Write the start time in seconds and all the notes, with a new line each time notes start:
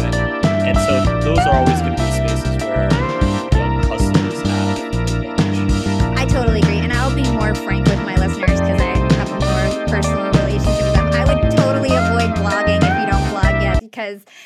Already playing: A#1 A#3 D4 E4 G4
0.12 D5, closed hi-hat
0.43 G2 E5, snare, closed hi-hat
0.60 closed hi-hat
0.74 E5, kick, open hi-hat
0.90 G2
1.05 A#1 D5, kick, closed hi-hat
1.21 closed hi-hat
1.35 G5, kick, closed hi-hat
1.52 E2, kick, snare
1.66 snare, closed hi-hat
1.82 F5
1.97 C2 E5, open hi-hat
2.14 closed hi-hat
2.28 closed hi-hat
2.45 C2, closed hi-hat
2.59 E5, closed hi-hat
2.76 C2
2.90 C5, snare, closed hi-hat
3.08 snare
3.21 G2, kick, open hi-hat
3.38 closed hi-hat
3.51 C2 A#3 D4 E4 A#4, kick, closed hi-hat
3.83 kick, closed hi-hat
4.00 G2, kick, closed hi-hat
4.14 snare, closed hi-hat
4.31 closed hi-hat
4.45 G2, open hi-hat
4.76 muted fingered electric bass stroke, closed hi-hat
4.93 A#1, closed hi-hat
5.07 closed hi-hat
5.38 G2, snare, closed hi-hat
5.55 closed hi-hat
5.69 kick, open hi-hat
5.86 G2
6.00 A#1, kick, closed hi-hat
6.17 closed hi-hat
6.31 kick, closed hi-hat
6.48 E2, kick
6.62 snare, closed hi-hat
6.93 C2, open hi-hat
7.10 closed hi-hat
7.24 closed hi-hat
7.40 C2, closed hi-hat
7.55 closed hi-hat
7.71 C2
7.86 snare, closed hi-hat
8.17 E2, kick, closed hi-hat
8.33 closed hi-hat
8.43 C#5
8.47 F2 A3 C4 D#4 G4 D5, kick, closed hi-hat
8.78 C5, kick, closed hi-hat
8.95 C2, kick, closed hi-hat
9.10 snare, closed hi-hat
9.26 closed hi-hat
9.40 C2 D#5, open hi-hat
9.71 muted fingered electric bass stroke, closed hi-hat
9.87 D#2 D5, closed hi-hat
10.03 D5, closed hi-hat
10.32 C2 D#5, snare, closed hi-hat
10.50 closed hi-hat
10.64 D#5, kick, open hi-hat
10.80 C2
10.95 D#2 D5, kick, closed hi-hat
11.12 closed hi-hat
11.26 D#5, kick, closed hi-hat
11.43 A2, kick
11.57 snare, closed hi-hat
11.88 F2 F5, open hi-hat
12.05 closed hi-hat
12.20 closed hi-hat
12.36 F2 D#5, closed hi-hat
12.50 D#5, closed hi-hat
12.67 F2
12.81 G5, snare, closed hi-hat
13.12 C#2, kick, open hi-hat
13.29 F5, closed hi-hat
13.42 C2 A#3 D4 E4 G4 E5, kick, closed hi-hat
13.74 kick, closed hi-hat